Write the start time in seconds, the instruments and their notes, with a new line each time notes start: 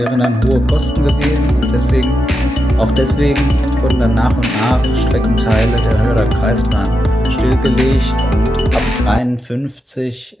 0.02 synth arpeggio sound B3
0.06 snare
0.15 synth arpeggio sound C4
0.24 snare
0.42 analog synth bass B1, analog synth pad A3 B3 C#4 D4, synth arpeggio sound A3, closed hi-hat
0.47 closed hi-hat
0.51 closed hi-hat
0.55 synth arpeggio sound B3
0.69 kick, claves
0.76 claves
0.82 closed hi-hat, claves
0.89 claves
0.96 analog synth bass B1, closed hi-hat
1.09 kick, claves
1.22 analog synth bass B1, synth arpeggio sound C#4, clap
1.36 synth arpeggio sound D4, closed hi-hat
1.49 synth arpeggio sound F#4, kick, closed hi-hat
1.62 synth arpeggio sound A3, claves
1.76 synth arpeggio sound B3
1.89 kick, closed hi-hat
2.03 closed hi-hat, claves
2.30 analog synth bass B1, kick, clap, closed hi-hat
2.33 clap
2.36 clap, closed hi-hat
2.40 synth arpeggio sound C#4, clap, closed hi-hat
2.56 analog synth bass B1, synth arpeggio sound D4, closed hi-hat, claves
2.70 synth arpeggio sound F#4, kick
2.83 synth arpeggio sound A3
2.96 synth arpeggio sound B3, closed hi-hat, claves
3.10 analog synth bass B1, kick, closed hi-hat
3.37 analog synth bass B1, clap
3.50 kick, closed hi-hat, claves
3.54 closed hi-hat
3.59 closed hi-hat
3.63 synth arpeggio sound C#4, closed hi-hat
3.68 closed hi-hat
3.72 closed hi-hat
3.77 synth arpeggio sound D4
3.90 synth arpeggio sound F#4, kick, claves
4.04 synth arpeggio sound A3
4.17 synth arpeggio sound B3, closed hi-hat
4.30 kick
4.44 analog synth pad C3 G4, clap, claves
4.48 clap, closed hi-hat
4.53 clap
4.57 clap, closed hi-hat
4.62 clap
4.66 clap
4.71 analog synth bass A1, kick, closed hi-hat
4.84 synth arpeggio sound C4, claves
4.97 synth arpeggio sound E4
5.11 synth arpeggio sound G4, kick, closed hi-hat
5.24 analog synth bass A1, synth arpeggio sound A3, closed hi-hat
5.38 synth arpeggio sound B3, claves
5.51 analog synth bass A1, kick, clap
5.54 clap
5.58 clap
5.61 clap
5.78 closed hi-hat, claves
5.91 kick
6.05 synth arpeggio sound C4
6.18 synth arpeggio sound E4, closed hi-hat
6.31 synth arpeggio sound G4, kick, closed hi-hat, claves
6.45 synth arpeggio sound A3
6.58 analog synth bass A1, synth arpeggio sound B3, analog synth pad A4, closed hi-hat
6.65 closed hi-hat
6.72 kick, closed hi-hat, claves
6.85 analog synth bass A1, closed hi-hat
7.05 kick
7.25 synth arpeggio sound C4, closed hi-hat, claves
7.38 analog synth bass A1, synth arpeggio sound E4, closed hi-hat
7.52 synth arpeggio sound G4, kick
7.65 analog synth bass A1, synth arpeggio sound A3, claves
7.79 synth arpeggio sound B3, clap, closed hi-hat
7.92 kick, closed hi-hat
8.19 claves
8.32 synth arpeggio sound G4, kick, closed hi-hat
8.46 analog synth bass E1, synth arpeggio sound G4, closed hi-hat
8.59 synth arpeggio sound G4, claves
8.66 kick
8.72 analog synth bass E1, synth arpeggio sound C4, clap, closed hi-hat
8.77 clap, closed hi-hat
8.81 clap
8.86 synth arpeggio sound A3, clap, closed hi-hat
8.90 clap
8.95 clap
8.99 analog synth bass B1, synth arpeggio sound B3, analog synth pad C#4 D4, closed hi-hat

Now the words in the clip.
wären dann hohe Kosten gewesen und deswegen, auch deswegen wurden dann nach und nach Streckenteile der Hörder Kreisbahn stillgelegt und ab 53